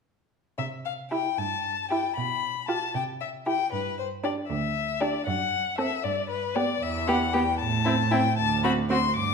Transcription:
0.58 1.22 C3 soft
0.58 0.66 E5 medium
0.85 0.93 F5 medium
1.11 1.31 E4 soft
1.11 1.31 G4 soft
1.11 1.40 G5 medium
1.38 2.01 G2 soft
1.38 1.91 A5 medium
1.91 2.11 E4 soft
1.91 2.10 G4 soft
1.91 2.16 G5 medium
2.17 2.79 B2 soft
2.17 2.67 B5 medium
2.68 2.88 F4 soft
2.68 2.88 G4 soft
2.68 2.94 A5 medium
2.94 3.57 C3 medium
2.94 3.03 G5 medium
3.21 3.29 E5 soft
3.46 3.66 E4 soft
3.46 3.66 G4 soft
3.46 3.72 G5 medium
3.72 4.34 G2 medium
3.72 3.98 B4 medium
3.99 4.07 C5 medium
4.24 4.43 D4 soft
4.24 4.44 G4 soft
4.24 4.32 D5 medium
4.49 5.11 D2 medium
4.49 5.02 E5 medium
5.01 5.20 D4 soft
5.01 5.20 G4 soft
5.01 5.26 D5 medium
5.26 5.88 F#2 soft
5.26 5.77 F#5 medium
5.78 5.97 C4 soft
5.78 5.97 A4 soft
5.78 6.05 E5 medium
6.04 6.66 G2 medium
6.04 6.29 D5 medium
6.30 6.57 B4 medium
6.55 6.75 B3 soft
6.55 6.75 G4 soft
6.55 6.84 D5 medium
6.82 7.47 E2 medium
6.82 7.09 E5 medium
7.07 7.16 B3 soft
7.07 7.15 G4 soft
7.07 7.35 F#5 medium
7.33 7.42 B3 soft
7.33 7.41 G4 soft
7.33 7.59 G5 medium
7.60 8.25 A2 medium
7.60 8.13 A5 medium
7.85 7.94 C4 soft
7.85 7.93 E4 soft
8.11 8.21 C4 soft
8.11 8.19 E4 soft
8.11 8.37 G5 medium
8.38 9.03 D2 medium
8.38 8.63 A5 medium
8.64 8.72 C4 soft
8.64 8.72 F#4 soft
8.64 8.72 B5 medium
8.90 8.98 C4 soft
8.90 8.99 F#4 soft
8.90 9.15 C6 medium
9.16 9.33 G2 medium
9.16 9.33 D6 medium

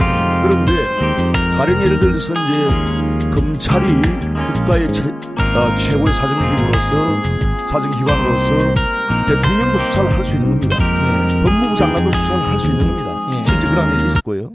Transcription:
0.00 0.74 F2 medium
0.00 2.67 F3 medium
0.00 0.95 G#3 medium
0.00 2.67 G#3 medium
0.00 0.96 C4 medium
0.00 2.67 C4 medium
0.00 0.97 D#4 medium
0.00 2.67 D#4 medium
0.00 0.70 F4 medium
0.00 0.98 G4 medium
0.00 shaker soft
0.17 shaker soft
0.51 shaker medium
0.67 1.31 C5 loud
0.67 kick loud
0.67 shaker soft
0.84 shaker soft
0.98 1.11 D#2 medium
0.98 2.64 G#3 medium
0.98 2.65 C4 medium
0.98 2.66 D#4 medium
1.03 2.66 G4 medium
1.18 1.58 F2 medium
1.18 shaker medium
1.34 2.39 A#4 medium
1.34 finger snap medium
1.34 kick loud
1.34 shaker medium
1.52 shaker soft
1.68 1.79 F1 medium
1.85 1.95 D#2 medium
1.85 shaker medium
2.02 2.12 F2 loud
2.02 kick loud
2.02 shaker medium
2.19 shaker soft
2.36 2.99 G#4 medium
2.53 shaker medium
2.66 3.43 D#2 medium
2.66 5.36 D#3 medium
2.66 3.65 G#3 medium
2.66 5.36 G#3 medium
2.66 3.66 A#3 medium
2.66 5.36 C#4 medium
2.66 3.67 C#4 medium
2.66 8.05 F4 medium
2.66 kick loud
2.66 shaker soft
2.71 3.67 F4 medium
2.86 shaker soft
3.20 shaker medium
3.37 kick loud
3.37 shaker medium
3.54 shaker soft
3.69 3.81 C#2 medium
3.69 4.33 G#3 medium
3.69 4.34 A#3 medium
3.69 4.34 C#4 medium
3.69 4.34 G4 medium
3.87 4.08 D#2 medium
3.87 shaker medium
4.04 finger snap medium
4.04 kick loud
4.04 shaker medium
4.21 4.42 D#2 medium
4.21 shaker soft
4.35 5.34 G#3 medium
4.35 5.35 A#3 medium
4.35 5.35 C#4 medium
4.41 5.36 F4 medium
4.55 4.76 A#1 medium
4.55 shaker medium
4.71 kick loud
4.71 shaker medium
4.88 4.99 G#2 medium
4.88 shaker soft
5.22 shaker medium
5.37 6.13 G#1 medium
5.37 8.06 G#3 medium
5.37 6.35 A#3 medium
5.37 6.36 C4 medium
5.37 8.06 C4 medium
5.37 6.36 D#4 medium
5.37 6.03 A#4 medium
5.37 kick loud
5.37 shaker medium
5.42 6.37 F4 loud
5.56 shaker soft
5.90 shaker medium
6.06 6.73 G#4 medium
6.06 kick loud
6.06 shaker medium
6.23 shaker soft
6.38 6.51 F1 medium
6.38 8.03 A#3 medium
6.38 8.04 C4 medium
6.38 8.05 D#4 medium
6.43 8.06 F4 medium
6.57 6.97 G#1 medium
6.57 shaker medium
6.73 8.13 G#4 medium
6.73 finger snap medium
6.73 kick loud
6.73 shaker medium
6.91 shaker soft
7.08 7.18 G#2 medium
7.24 7.35 F1 medium
7.24 shaker medium
7.41 7.52 G#1 loud
7.41 kick loud
7.41 shaker medium
7.58 shaker soft
7.92 shaker medium
8.07 8.83 C2 medium
8.07 10.76 C3 medium
8.07 10.76 G3 medium
8.07 9.05 A#3 medium
8.07 10.76 A#3 medium
8.07 9.05 C4 medium
8.07 13.44 D#4 medium
8.07 9.06 D#4 medium
8.07 8.76 C5 loud
8.07 kick loud
8.07 shaker medium
8.12 9.07 G4 medium
8.26 shaker soft
8.59 shaker medium
8.76 9.44 A#4 medium
8.76 kick loud
8.76 shaker medium
8.94 shaker soft
9.09 9.20 A#1 medium
9.09 9.72 A#3 medium
9.09 9.73 C4 medium
9.09 9.73 D#4 medium
9.09 9.74 A#4 medium
9.27 9.48 C2 medium
9.27 shaker medium
9.43 10.41 C5 medium
9.43 finger snap medium
9.43 kick loud
9.43 shaker medium
9.61 9.81 C2 medium
9.61 shaker soft
9.75 10.73 A#3 medium
9.75 10.74 C4 medium
9.75 10.75 D#4 medium
9.80 10.76 G4 medium
9.94 10.15 G1 medium
9.94 shaker medium
10.11 kick loud
10.11 shaker medium
10.28 10.38 G1 medium
10.28 shaker soft
10.45 10.55 C2 medium
10.62 10.72 G1 medium
10.62 shaker medium
10.72 11.74 G#3 medium
10.72 10.79 C5 medium
10.77 11.52 F2 medium
10.77 13.45 F3 medium
10.77 14.21 G#3 medium
10.77 11.75 C4 medium
10.77 13.45 C4 medium
10.77 11.76 D#4 medium
10.77 11.77 G4 loud
10.77 11.49 A#4 medium
10.77 kick loud
10.77 shaker soft
10.96 shaker soft
11.29 shaker medium
11.46 12.13 G#4 medium
11.46 kick loud
11.46 shaker soft
11.63 shaker soft
11.77 11.90 D#2 medium
11.77 13.43 G#3 medium
11.77 13.43 C4 medium
11.77 13.44 D#4 medium
11.82 13.45 G5 medium
11.96 12.37 F2 medium
11.96 shaker medium
12.13 13.53 G#4 medium
12.13 finger snap medium
12.13 kick loud
12.13 shaker medium
12.30 shaker soft
12.46 12.57 F1 medium
12.63 12.74 D#2 medium
12.63 shaker medium
12.80 12.91 F2 loud
12.80 kick loud
12.80 shaker medium
12.98 shaker soft
13.31 shaker medium
13.45 14.21 D#2 medium
13.45 14.21 G#3 medium
13.45 14.21 A#3 medium
13.45 14.21 C#4 medium
13.45 14.15 A#4 medium
13.45 kick medium
13.45 shaker soft
13.50 14.21 F4 medium
13.65 shaker soft
13.99 shaker medium
14.15 14.21 A#4 medium
14.15 kick medium
14.15 shaker soft

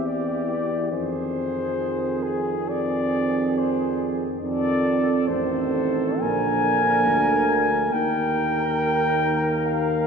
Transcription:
0.00 0.91 E2 medium
0.00 0.92 E3 medium
0.00 0.75 C4 soft
0.00 0.91 G4 medium
0.06 0.91 D5 medium
0.91 4.26 F2 medium
0.91 4.42 D#3 medium
0.91 4.38 C4 medium
0.91 4.28 G#4 medium
0.91 2.25 C5 medium
2.23 2.71 G#4 medium
2.70 3.60 D5 medium
3.58 4.16 C5 medium
4.42 5.31 F2 medium
4.42 5.11 D#3 medium
4.42 5.25 C4 medium
4.42 5.26 A4 medium
4.42 5.30 D5 loud
5.28 6.22 A1 medium
5.28 6.21 D#3 medium
5.28 6.19 C4 medium
5.28 6.24 A4 medium
5.28 6.21 C5 medium
6.19 7.09 A#1 medium
6.19 7.93 D3 medium
6.19 7.90 A#3 medium
6.19 7.94 A#4 medium
6.19 7.94 G#5 loud
7.08 7.94 D2 medium
7.93 10.07 D#2 medium
7.93 10.07 D#3 medium
7.93 10.07 A#3 medium
7.93 10.07 A#4 medium
7.93 9.66 G5 loud
9.67 10.07 F5 medium

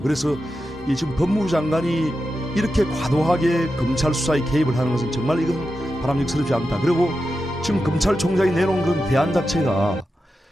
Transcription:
0.00 1.53 C2 soft
0.00 6.13 C2 soft
0.00 6.13 C3 soft
0.00 3.06 D#3 soft
0.00 1.12 G4 medium
0.00 6.13 A#4 soft
0.00 6.14 C6 soft
0.38 1.02 A#3 soft
0.78 1.41 G4 soft
1.16 1.80 D#4 soft
1.16 1.55 A#4 medium
1.55 2.18 G2 soft
1.55 2.34 C5 medium
1.94 2.56 A#3 soft
2.34 2.95 G4 soft
2.34 3.11 D5 medium
2.72 3.10 D#4 soft
3.10 4.60 C2 soft
3.10 6.13 E3 soft
3.10 4.26 C5 medium
3.48 4.10 C4 soft
3.88 4.49 A#4 soft
4.27 4.87 E4 soft
4.27 4.65 A#4 medium
4.65 5.25 G2 soft
4.65 5.39 G#4 medium
5.03 5.63 C4 soft
5.41 6.17 G4 medium
5.41 6.02 A#4 soft
5.79 6.17 E4 soft
6.17 7.71 F1 medium
6.17 7.71 F2 medium
6.17 7.67 F2 medium
6.17 7.68 F3 medium
6.17 7.71 G#4 medium
6.17 6.93 G#4 medium
6.17 7.68 C6 medium
6.56 7.17 C4 soft
6.94 7.55 G#4 soft
6.94 7.71 A#4 medium
7.33 7.71 F4 soft
7.70 10.00 G1 medium
7.70 9.21 G2 medium
7.70 10.00 G2 medium
7.70 9.25 D3 medium
7.70 9.22 G4 medium
7.70 8.48 B4 medium
7.70 10.00 G5 medium
8.10 8.71 G3 soft
8.48 9.09 G4 soft
8.48 9.25 D5 medium
8.87 9.25 D4 soft
9.25 10.00 G2 soft
9.25 10.00 D#3 medium
9.25 10.00 A#4 medium
9.25 10.00 C5 medium
9.64 10.00 A#3 soft

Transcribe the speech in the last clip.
그래서 이 지금 법무부 장관이 이렇게 과도하게 검찰 수사에 개입을 하는 것은 정말 이건 바람직스럽지 않다. 그리고 지금 검찰총장이 내놓은 그런 대안 자체가